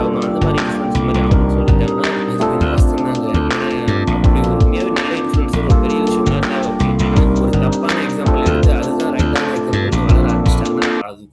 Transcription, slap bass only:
0, 0, Header, 1, 2, 480
1, 0, Start_track
1, 0, Key_signature, -2, "minor"
1, 0, Tempo, 731707
1, 1823, Time_signature, 4, 2, 24, 8
1, 7228, End_track
2, 0, Start_track
2, 0, Title_t, "Slap bass"
2, 0, Program_c, 0, 36
2, 270, Note_on_c, 0, 31, 93
2, 355, Note_off_c, 0, 31, 0
2, 622, Note_on_c, 0, 36, 85
2, 719, Note_off_c, 0, 36, 0
2, 751, Note_on_c, 0, 36, 86
2, 1059, Note_off_c, 0, 36, 0
2, 1102, Note_on_c, 0, 31, 86
2, 1199, Note_off_c, 0, 31, 0
2, 1710, Note_on_c, 0, 38, 97
2, 1795, Note_off_c, 0, 38, 0
2, 2191, Note_on_c, 0, 38, 97
2, 2275, Note_off_c, 0, 38, 0
2, 2542, Note_on_c, 0, 43, 83
2, 2639, Note_off_c, 0, 43, 0
2, 2671, Note_on_c, 0, 34, 82
2, 2979, Note_off_c, 0, 34, 0
2, 3630, Note_on_c, 0, 34, 95
2, 3715, Note_off_c, 0, 34, 0
2, 4109, Note_on_c, 0, 31, 97
2, 4194, Note_off_c, 0, 31, 0
2, 4462, Note_on_c, 0, 36, 85
2, 4559, Note_off_c, 0, 36, 0
2, 4589, Note_on_c, 0, 36, 82
2, 4898, Note_off_c, 0, 36, 0
2, 4940, Note_on_c, 0, 31, 87
2, 5038, Note_off_c, 0, 31, 0
2, 5550, Note_on_c, 0, 38, 98
2, 5635, Note_off_c, 0, 38, 0
2, 6030, Note_on_c, 0, 38, 97
2, 6115, Note_off_c, 0, 38, 0
2, 6382, Note_on_c, 0, 43, 84
2, 6479, Note_off_c, 0, 43, 0
2, 6510, Note_on_c, 0, 34, 85
2, 6818, Note_off_c, 0, 34, 0
2, 6862, Note_on_c, 0, 34, 81
2, 6959, Note_off_c, 0, 34, 0
2, 7228, End_track
0, 0, End_of_file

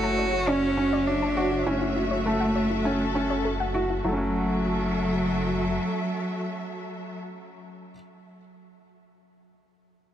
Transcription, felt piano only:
0, 0, Header, 1, 2, 480
1, 0, Start_track
1, 0, Key_signature, 3, "minor"
1, 0, Tempo, 594059
1, 1350, Time_signature, 4, 2, 24, 8
1, 8190, End_track
2, 0, Start_track
2, 0, Title_t, "Felt piano"
2, 0, Program_c, 0, 0
2, 0, Note_on_c, 0, 57, 93
2, 181, Note_off_c, 0, 57, 0
2, 382, Note_on_c, 0, 61, 89
2, 521, Note_off_c, 0, 61, 0
2, 626, Note_on_c, 0, 61, 81
2, 900, Note_off_c, 0, 61, 0
2, 1106, Note_on_c, 0, 66, 83
2, 1243, Note_off_c, 0, 66, 0
2, 1346, Note_on_c, 0, 61, 89
2, 1620, Note_off_c, 0, 61, 0
2, 1829, Note_on_c, 0, 57, 87
2, 2102, Note_off_c, 0, 57, 0
2, 2305, Note_on_c, 0, 61, 86
2, 2443, Note_off_c, 0, 61, 0
2, 2546, Note_on_c, 0, 61, 81
2, 2820, Note_off_c, 0, 61, 0
2, 3025, Note_on_c, 0, 66, 79
2, 3163, Note_off_c, 0, 66, 0
2, 3268, Note_on_c, 0, 54, 74
2, 3299, Note_on_c, 0, 57, 68
2, 3332, Note_on_c, 0, 61, 70
2, 3365, Note_on_c, 0, 66, 73
2, 6369, Note_off_c, 0, 54, 0
2, 6384, Note_off_c, 0, 57, 0
2, 6401, Note_off_c, 0, 61, 0
2, 6417, Note_off_c, 0, 66, 0
2, 8190, End_track
0, 0, End_of_file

